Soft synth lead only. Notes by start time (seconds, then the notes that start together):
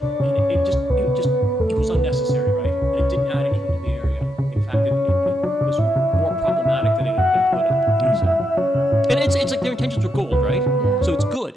Already playing: D5
0.20 C#5
0.90 B4
1.60 A4
1.95 B4
2.64 C#5
4.73 C#5
5.43 D5
5.78 E5
7.18 F#5
7.53 E5
8.57 C#5
10.32 B4
11.01 C#5
11.19 D5